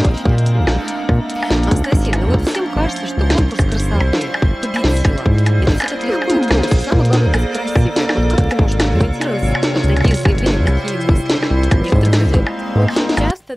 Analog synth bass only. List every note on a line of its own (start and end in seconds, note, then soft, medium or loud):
0.05 0.16 A#1 loud
0.26 0.61 A#2 loud
0.59 0.66 D2 medium
0.67 0.78 A#1 medium
1.09 1.20 A#2 loud
1.51 1.69 A#1 medium
1.71 1.82 C#2 loud
1.92 2.28 G#1 loud
2.26 2.33 F2 loud
2.34 2.45 C#2 medium
2.76 2.86 G#1 loud
3.17 3.36 C#2 medium
3.38 3.49 C2 loud
3.59 3.94 G1 loud
3.93 3.99 E2 loud
4.01 4.11 C2 medium
4.42 4.53 G1 loud
4.84 5.02 C2 medium
5.05 5.16 G#1 loud
5.26 5.61 G#2 loud
5.59 5.66 C2 loud
5.67 5.78 G#1 medium
6.51 6.61 C2 loud
6.71 6.82 A#1 loud
6.92 7.28 A#2 loud
7.26 7.33 D2 loud
7.34 7.45 A#1 medium
7.76 7.86 A#2 loud
8.17 8.36 A#1 medium
8.38 8.49 C#2 loud
8.59 8.94 G#1 loud
8.93 8.99 F2 loud
9.01 9.11 C#2 medium
9.42 9.53 G#1 loud
9.84 10.02 C#2 medium
10.05 10.16 C2 loud
10.26 10.61 G1 loud
10.59 10.66 E2 loud
10.67 10.78 C2 medium
11.09 11.20 G1 loud
11.51 11.69 C2 medium
11.71 11.82 G#1 loud
11.92 12.27 G#2 medium
12.26 12.33 C2 loud
12.34 12.45 G#1 medium
12.75 12.86 G#2 loud
13.17 13.31 G#1 medium